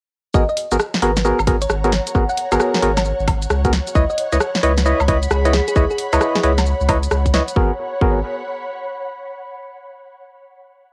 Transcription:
0.34 G#1 B3 F#4 G#4 A#4 C#5 D#5, kick, shaker
0.49 D#5, shaker
0.57 open hi-hat
0.70 G#1 B3 F#4 G#4 A#4 F#5, closed hi-hat, shaker
0.78 A#5, cross-stick, shaker
0.94 snare, shaker
1.02 G#1 B3 F#4 G#4 A#4 B4, open hi-hat
1.17 snare, closed hi-hat, shaker
1.25 B3 F#4 G#4 A#4, shaker
1.39 G#1, high woodblock, shaker
1.47 B3 F#4 G#4 A#4, kick, open hi-hat
1.62 C#5, closed hi-hat, shaker
1.70 G#1, cross-stick, shaker
1.84 B3 F#4 G#4 A#4, closed hi-hat, shaker
1.92 snare, open hi-hat
2.07 closed hi-hat, shaker
2.15 G#1 B3 F#4 G#4 A#4 F#5, kick, shaker
2.29 F#5, shaker
2.37 open hi-hat
2.52 G#1 B3 F#4 G#4 A#4, closed hi-hat, high woodblock, shaker
2.60 cross-stick, shaker
2.74 snare, shaker
2.82 G#1 B3 F#4 G#4 A#4, open hi-hat
2.97 snare, closed hi-hat, high woodblock, shaker
3.05 shaker
3.20 G#1, shaker
3.28 kick, open hi-hat, high woodblock
3.42 closed hi-hat, shaker
3.50 C#2, cross-stick, shaker
3.65 B3 F#4 G#4 A#4, kick, closed hi-hat, shaker
3.73 snare, open hi-hat
3.87 closed hi-hat, shaker
3.93 C#2 E4 B4 C#5 D#5 B5, kick, shaker
4.10 D#5, shaker
4.18 open hi-hat
4.32 C#2 E4 B4 C#5 D#5, closed hi-hat, shaker
4.40 cross-stick, shaker
4.55 snare, shaker
4.63 C#2 E4 B4 C#5 D#5, open hi-hat
4.77 snare, closed hi-hat, shaker
4.85 E4 B4 C#5 D#5, shaker
5.00 C#2, high woodblock, shaker
5.08 E4 B4 C#5 D#5, kick, open hi-hat
5.23 closed hi-hat, shaker
5.31 C#2 G#4, cross-stick, shaker
5.45 E4 B4 C#5 D#5, closed hi-hat, shaker
5.53 G#4, snare, open hi-hat
5.68 G#4, closed hi-hat, shaker
5.76 C#2 E4 G#4 B4 C#5 D#5, kick, shaker
5.90 G#4, shaker
5.98 open hi-hat
6.13 C#2 E4 B4 C#5 D#5, closed hi-hat, high woodblock, shaker
6.21 cross-stick, shaker
6.35 G#4, snare, shaker
6.43 C#2 E4 G#4 B4 C#5 D#5, open hi-hat
6.58 snare, closed hi-hat, high woodblock, shaker
6.66 shaker
6.81 C#2, shaker
6.89 E4 B4 C#5 D#5, kick, open hi-hat, high woodblock
7.03 closed hi-hat, shaker
7.11 C#2, cross-stick, shaker
7.26 kick, closed hi-hat, shaker
7.34 E4 B4 C#5 D#5, snare, open hi-hat
7.48 closed hi-hat, shaker
7.56 G#1 B3 F#4 G#4 A#4 C#5, kick
7.65 F#5
7.72 B5
8.01 G#1 B3 F#4 G#4 A#4, kick

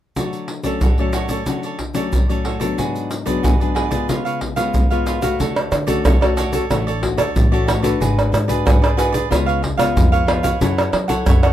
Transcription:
0.16 D3 F#3 A3 F#4 A4 C#5 D5, pandeiro, shaker, surdo
0.33 pandeiro, shaker
0.48 muted cavaquinho stroke, pandeiro
0.64 F#3 A3 C#4 A4 C#5 D5, pandeiro, shaker, surdo
0.81 A2 F#4 A4 C#5 D5, pandeiro, shaker, surdo
0.98 F#3 A3 C#4 A4 C#5 D5, pandeiro, shaker
1.13 F#4 A4 C#5 D5, pandeiro, shaker
1.29 F#3 A3 C#4 A4 C#5 D5, pandeiro, shaker, surdo
1.46 D3 F#3 A3 C#4 F#4 A4 C#5 D5, pandeiro, shaker, surdo
1.63 A4 C#5 D5, pandeiro, shaker
1.79 muted cavaquinho stroke, pandeiro, surdo
1.94 F#3 A3 C#4 A4 C#5 D5, pandeiro, shaker
2.12 A2, pandeiro, shaker, surdo
2.29 F#3 A3 C#4 A4 C#5 D5, pandeiro, shaker
2.44 F#4 A4 C#5 D5, pandeiro
2.60 F#3 B3 D4 A4 C#5 D5, pandeiro, shaker, surdo
2.78 G#2 F#4 G#4 B4 D5, pandeiro, shaker, surdo
2.95 pandeiro, shaker
3.11 muted cavaquinho stroke, pandeiro, shaker
3.26 F#3 B3 D4 G#4 B4 D5, pandeiro, shaker, surdo
3.43 G#2 F#4 G#4 B4 D5, pandeiro, shaker, surdo
3.60 F#3 B3 D4 G#4 B4 D5, pandeiro, shaker
3.75 F#4 G#4 B4 D5, pandeiro
3.91 G#3 B3 F4 G#4 B4 D5, pandeiro, shaker, surdo
4.09 C#3 F4 B4 C#5 F5, pandeiro, shaker, surdo
4.25 B4 C#5 F5, pandeiro, shaker
4.41 muted cavaquinho stroke, pandeiro, surdo
4.56 G#3 B3 F4 B4 C#5 F5, pandeiro, shaker
4.74 G#2, pandeiro, shaker, surdo
4.90 G#3 B3 F4 B4 C#5 F5, pandeiro, shaker
5.06 F4 B4 C#5 F5, pandeiro, shaker
5.22 A3 F#4 B4 C#5 F5, pandeiro, shaker, surdo
5.40 D2 D3 F#4 A4 C#5 D5, pandeiro, shaker, surdo
5.56 pandeiro, tamborim, shaker
5.72 D3, muted cavaquinho stroke, pandeiro, tamborim, shaker
5.87 A3 C#4 F#4 A4 C#5 D5, pandeiro, shaker, surdo
6.04 D2 A2 F#4 A4 C#5 D5, pandeiro, tamborim, shaker, surdo
6.21 A3 C#4 F#4 A4 C#5 D5, pandeiro, tamborim, shaker
6.37 F#4 A4 C#5 D5, pandeiro, shaker
6.52 A3 C#4 F#4 A4 C#5 D5, pandeiro, shaker, surdo
6.70 A1 D3 A3 C#4 F#4 A4 C#5 D5, pandeiro, tamborim, shaker, surdo
6.87 A4 C#5 D5, pandeiro, shaker
7.02 A3 C#4 F#4, muted cavaquinho stroke, pandeiro, surdo
7.18 D2 A4 C#5 D5, pandeiro, tamborim, shaker
7.35 A1 A2, pandeiro, shaker, surdo
7.52 A3 C#4 F#4 A4 C#5 D5, pandeiro, shaker
7.67 F#4 A4 C#5 D5, pandeiro, tamborim, shaker, surdo
7.82 D4 F#4 A4 B4 C#5 D5, pandeiro, shaker, surdo
8.00 G#1 G#3 F#4 G#4 B4 D5, pandeiro, shaker, surdo
8.19 pandeiro, tamborim, shaker
8.32 G#2, muted cavaquinho stroke, pandeiro, tamborim, shaker
8.48 D4 F#4 G#4 B4 D5, pandeiro, shaker, surdo
8.65 G#1 G#3 F#4 G#4 B4 D5, pandeiro, tamborim, shaker, surdo
8.82 G#4 B4 D5, pandeiro, tamborim, shaker
8.97 D4 F#4 G#4 B4 D5, pandeiro, shaker
9.12 G#4 B4 D5, pandeiro, shaker, surdo
9.30 C#2 C#3 G#3 B3 F4 B4 C#5 F5, pandeiro, tamborim, shaker, surdo
9.46 B4 C#5 F5, pandeiro, shaker
9.62 muted cavaquinho stroke, pandeiro, surdo
9.77 C#2 G#3 B3 F4 B4 C#5 F5, pandeiro, tamborim, shaker
9.96 F2 G#2, pandeiro, shaker, surdo
10.12 B4 C#5 F5, pandeiro, shaker
10.27 G#3 B3 F4 B4 C#5 F5, pandeiro, tamborim
10.43 B4 C#5 F5, pandeiro, shaker, surdo
10.61 F#2 F#3 C#4 E4 A4 C#5 F#5, pandeiro, shaker, surdo
10.78 pandeiro, tamborim, shaker
10.92 F#3, muted cavaquinho stroke, pandeiro, tamborim
11.08 C#4 E4 A4 C#5 F#5, pandeiro, shaker, surdo
11.26 F#2 C#3 E4 A4 C#5 F#5, pandeiro, tamborim, shaker, surdo
11.43 A4 C#5 F#5, pandeiro, tamborim, shaker

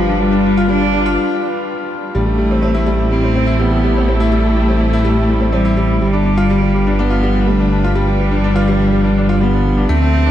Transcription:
Already playing: G1 F3 G3 D4 F4 B4
0.09 D4
0.20 G3
0.32 D4
0.45 D4
0.57 F4
0.69 G3 D4
0.81 D4
0.93 D4
1.06 F4
2.15 A1 G3 A3
2.26 G3 E4
2.38 G3
2.51 C4
2.62 C4
2.70 G4
2.74 E4
2.86 G3
2.99 G3
3.11 G3 C4
3.19 A4
3.23 C4
3.35 C4
3.47 E4
3.59 G3 B3
3.72 G3
3.84 G3
3.97 C4
4.08 A3 C4
4.20 E4
4.32 G3
4.44 G3
4.57 G3
4.68 C4
4.81 C4
4.93 E4
5.05 G3
5.18 G3
5.29 G3
5.41 C4
5.52 G3 C4
5.65 E4
5.77 G3
5.89 G3
6.01 G1 G3
6.13 D4
6.25 D4
6.37 F4
6.50 G3
6.62 G3 B4
6.74 G3
6.87 D4
6.92 F3
6.99 B3 D4
7.10 F4
7.23 G3
7.35 G3
7.47 G3 A3
7.60 D4
7.72 D4
7.84 F4
7.95 G3
8.07 G3
8.20 G3
8.31 D4
8.44 D4
8.56 F4
8.68 G3
8.80 G3
8.92 G3
9.05 D4
9.17 D4
9.29 F4
9.41 G3 B3
9.53 G3
9.66 G3
9.77 D4
9.89 D2 D3 A3 C4
10.02 A3
10.14 A3
10.26 D4

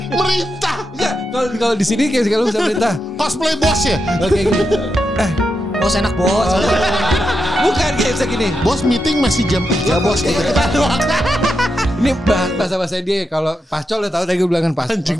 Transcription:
Already playing: C#2 C#3 G#3 C#4 F#4
0.12 G#5
0.99 F3 G#3 C#4 F#5
1.87 G#3 C#4 D#4
2.75 G#3 C#4 F#4
3.63 F#1 F#3 G#3 A#3 F#4 G#5, kick, floor tom, crash
4.08 F5
4.29 F#1, floor tom
4.51 G#3 A#3 D#4 D#5, snare
4.94 C#5, kick
5.16 floor tom
5.37 G#3 A#3 F#4 A#4, kick
5.74 D#5
5.82 A#1 C#5
6.03 floor tom
6.24 G#3 A#3 G#4, snare
6.47 floor tom
6.68 D#5, floor tom
7.11 F#1 D#3 F#3 C#4 D#4 F#4, kick, floor tom
7.56 F#5
7.76 F#1, floor tom
7.97 C#4 D#4 F#4, snare
8.43 A#5
8.62 floor tom
8.83 C#4 D#4 F#4 C#6
9.27 A#1, kick
9.49 floor tom
9.68 C#4 D#4 F#4 D#6, snare
9.92 floor tom
10.14 floor tom
10.55 A#1 A#2 F3 A#3 C#4 F4 A#4 F5, kick, floor tom
11.00 D#5
11.20 A#1, floor tom
11.41 C#4 F4 C#5, snare
11.85 kick
12.05 floor tom
12.27 C#4 F4 A#4 C#5, kick

